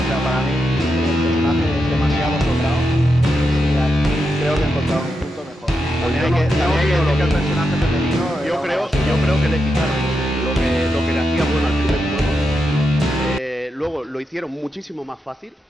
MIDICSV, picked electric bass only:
0, 0, Header, 1, 2, 480
1, 0, Start_track
1, 0, Key_signature, 1, "minor"
1, 0, Tempo, 816327
1, 1417, Time_signature, 4, 2, 24, 8
1, 7868, End_track
2, 0, Start_track
2, 0, Title_t, "Picked electric bass"
2, 0, Program_c, 0, 34
2, 0, Note_on_c, 0, 36, 92
2, 428, Note_off_c, 0, 36, 0
2, 451, Note_on_c, 0, 40, 91
2, 911, Note_off_c, 0, 40, 0
2, 937, Note_on_c, 0, 38, 92
2, 1219, Note_off_c, 0, 38, 0
2, 1243, Note_on_c, 0, 43, 91
2, 1407, Note_off_c, 0, 43, 0
2, 1415, Note_on_c, 0, 28, 84
2, 1698, Note_off_c, 0, 28, 0
2, 1728, Note_on_c, 0, 28, 76
2, 1890, Note_off_c, 0, 28, 0
2, 1910, Note_on_c, 0, 38, 98
2, 2362, Note_off_c, 0, 38, 0
2, 2382, Note_on_c, 0, 31, 94
2, 2663, Note_off_c, 0, 31, 0
2, 2684, Note_on_c, 0, 28, 91
2, 2849, Note_off_c, 0, 28, 0
2, 3340, Note_on_c, 0, 28, 90
2, 3622, Note_off_c, 0, 28, 0
2, 3641, Note_on_c, 0, 28, 76
2, 3807, Note_off_c, 0, 28, 0
2, 3815, Note_on_c, 0, 38, 93
2, 4274, Note_off_c, 0, 38, 0
2, 4299, Note_on_c, 0, 31, 93
2, 4581, Note_off_c, 0, 31, 0
2, 4596, Note_on_c, 0, 28, 96
2, 4764, Note_off_c, 0, 28, 0
2, 5252, Note_on_c, 0, 38, 90
2, 5536, Note_off_c, 0, 38, 0
2, 5557, Note_on_c, 0, 38, 76
2, 5724, Note_off_c, 0, 38, 0
2, 5734, Note_on_c, 0, 36, 97
2, 6191, Note_off_c, 0, 36, 0
2, 6211, Note_on_c, 0, 40, 90
2, 6669, Note_off_c, 0, 40, 0
2, 6694, Note_on_c, 0, 38, 95
2, 6975, Note_off_c, 0, 38, 0
2, 6991, Note_on_c, 0, 43, 93
2, 7158, Note_off_c, 0, 43, 0
2, 7171, Note_on_c, 0, 38, 93
2, 7453, Note_off_c, 0, 38, 0
2, 7473, Note_on_c, 0, 38, 82
2, 7638, Note_off_c, 0, 38, 0
2, 7649, Note_on_c, 0, 36, 92
2, 7868, Note_off_c, 0, 36, 0
2, 7868, End_track
0, 0, End_of_file